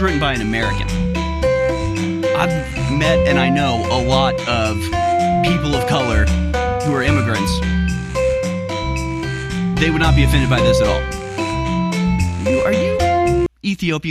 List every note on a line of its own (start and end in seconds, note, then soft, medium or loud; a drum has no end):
0.00 0.18 D2 medium
0.07 0.60 G4 medium
0.07 high conga soft
0.07 short guiro medium
0.07 maracas soft
0.21 0.59 G1 medium
0.34 high conga soft
0.34 long guiro medium
0.34 claves medium
0.34 maracas medium
0.61 0.99 G1 medium
0.61 1.14 B4 medium
0.61 high conga soft
0.88 high conga medium
0.88 short guiro medium
0.88 maracas medium
1.00 1.39 D2 medium
1.15 1.41 E4 medium
1.15 short guiro medium
1.15 claves medium
1.15 maracas soft
1.42 1.80 C2 medium
1.42 1.68 C4 medium
1.42 high conga soft
1.42 long guiro medium
1.42 maracas medium
1.69 2.21 E4 medium
1.69 high conga soft
1.82 2.33 G2 medium
1.95 high conga medium
1.95 short guiro medium
1.95 claves medium
1.95 maracas medium
2.23 2.75 C4 medium
2.23 high conga soft
2.23 short guiro medium
2.23 maracas soft
2.35 2.74 C2 medium
2.50 high conga soft
2.50 long guiro medium
2.50 maracas medium
2.76 3.15 C2 loud
2.76 3.03 E4 medium
2.76 high conga soft
2.76 claves medium
3.04 3.30 C5 medium
3.04 high conga medium
3.04 short guiro medium
3.04 maracas medium
3.17 3.55 E2 medium
3.30 3.82 F4 medium
3.30 high conga medium
3.30 short guiro medium
3.30 maracas soft
3.57 3.96 F2 medium
3.57 high conga soft
3.57 long guiro medium
3.57 claves medium
3.57 maracas medium
3.84 4.36 C5 medium
3.84 high conga soft
3.98 4.49 C2 medium
4.11 high conga loud
4.11 short guiro medium
4.11 maracas medium
4.38 4.90 E4 medium
4.38 short guiro medium
4.38 maracas soft
4.51 4.90 F2 medium
4.65 high conga soft
4.65 long guiro medium
4.65 claves medium
4.65 maracas medium
4.91 5.30 F2 medium
4.91 5.44 F4 medium
4.91 high conga soft
5.18 high conga medium
5.18 short guiro medium
5.18 maracas medium
5.32 5.71 C2 medium
5.46 5.72 D4 medium
5.46 short guiro medium
5.46 claves medium
5.46 maracas soft
5.72 6.11 G2 medium
5.72 5.99 B3 medium
5.72 high conga soft
5.72 long guiro medium
5.72 maracas medium
6.00 6.52 D4 medium
6.00 high conga soft
6.12 6.64 D2 medium
6.27 high conga loud
6.27 short guiro medium
6.27 claves medium
6.27 maracas medium
6.54 7.06 B3 medium
6.54 short guiro medium
6.54 maracas soft
6.67 7.05 G2 medium
6.80 high conga soft
6.80 long guiro medium
6.80 maracas medium
7.07 7.46 G2 medium
7.07 7.34 D4 medium
7.07 high conga soft
7.07 claves medium
7.07 maracas medium
7.35 7.61 B4 medium
7.35 high conga medium
7.35 short guiro medium
7.35 maracas medium
7.47 7.86 D2 medium
7.62 8.14 G4 medium
7.62 high conga medium
7.62 short guiro medium
7.62 maracas soft
7.88 8.27 C2 medium
7.88 high conga soft
7.88 long guiro medium
7.88 claves medium
7.88 maracas medium
8.15 8.67 C5 medium
8.15 high conga soft
8.15 maracas medium
8.28 8.80 G2 medium
8.43 high conga medium
8.43 short guiro medium
8.43 maracas medium
8.69 9.21 E4 medium
8.69 high conga soft
8.69 short guiro medium
8.69 maracas soft
8.82 9.21 C2 medium
8.96 high conga soft
8.96 long guiro medium
8.96 claves medium
8.96 maracas medium
9.23 9.49 C2 medium
9.23 9.75 G4 medium
9.23 high conga soft
9.50 9.74 A1 medium
9.50 high conga medium
9.50 short guiro medium
9.50 maracas medium
9.76 10.01 B1 medium
9.76 10.03 G4 medium
9.76 short guiro medium
9.76 claves medium
9.76 maracas soft
10.03 10.42 C2 loud
10.03 10.56 E4 medium
10.03 high conga soft
10.03 long guiro medium
10.03 maracas medium
10.31 high conga soft
10.31 maracas soft
10.43 10.82 C2 medium
10.57 10.84 C5 medium
10.57 high conga loud
10.57 short guiro medium
10.57 claves medium
10.57 maracas soft
10.84 11.10 C2 medium
10.84 11.37 G4 medium
10.84 high conga soft
10.84 short guiro medium
10.84 maracas medium
11.11 11.49 G2 medium
11.11 high conga soft
11.11 long guiro medium
11.11 maracas loud
11.38 11.90 E4 medium
11.38 high conga soft
11.38 claves medium
11.38 maracas soft
11.51 11.77 C2 medium
11.65 high conga medium
11.65 short guiro medium
11.65 maracas soft
11.92 12.44 A4 medium
11.92 high conga medium
11.92 short guiro medium
11.92 maracas medium
12.05 12.18 C2 medium
12.18 12.57 F2 loud
12.18 high conga soft
12.18 long guiro medium
12.18 claves medium
12.18 maracas medium
12.46 12.98 C5 medium
12.46 high conga soft
12.46 maracas soft
12.59 12.97 F2 medium
12.73 high conga medium
12.73 short guiro medium
12.73 maracas soft
12.99 13.24 F2 medium
12.99 13.46 F4 medium
12.99 high conga soft
12.99 short guiro medium
12.99 maracas medium
13.25 13.46 C2 medium
13.25 high conga soft
13.25 low conga medium
13.25 long guiro medium
13.25 claves medium
13.25 maracas loud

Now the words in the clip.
written by an American. I've met and I know a lot of people of color who are immigrants. They would not be offended by this at all. You are you Ethiopia?